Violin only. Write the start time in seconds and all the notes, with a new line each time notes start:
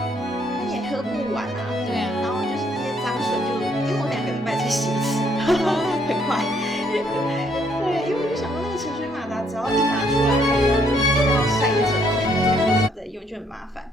Already playing: F#5
0.18 G#5
0.39 A5
0.62 G#5
0.83 F#5
1.04 E5
1.14 D#5
1.25 C#5
1.47 D#5
1.58 E5
1.68 E5
1.89 F#5
2.12 G#5
2.33 A5
2.44 F#5
2.54 G#5
2.75 A5
2.97 B5
3.19 A5
3.40 G#5
3.62 F#5
3.73 E5
3.83 D#5
4.05 E5
4.16 F#5
4.48 A5
4.60 F#5
4.70 G#5
4.82 A5
5.04 B5
5.14 A5
5.25 G#5
5.35 A5
5.47 B5
5.57 C#6
5.67 A5
5.78 B5
5.89 A5
6.00 G#5
6.10 A5
6.20 B5
6.41 C#6
6.52 D6
6.62 C#6
6.83 B5
7.04 A5
7.26 G#5
7.38 F#5
7.47 E5
7.70 G#5
7.91 F#5
8.03 E5
8.13 D5
8.25 C#5
8.34 B4
9.66 A5
9.98 G#5
10.08 A5
10.30 B5
10.42 C#6
10.52 G#5
10.74 A5
10.85 B5
10.96 C#6
11.17 D6
11.28 C#6
11.38 B5
11.61 A5
11.71 G#5
11.81 F#5
12.03 E5
12.25 F#5
12.58 E5
12.68 F#5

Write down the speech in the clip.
它也喝不完啊。对啊，然后就是那些脏水就，因为我两个礼拜才洗一次，很快。对，因为我就想到那个沉水马达只要一拿出来，它就要晒一整天，它才有办法再用，就很麻烦。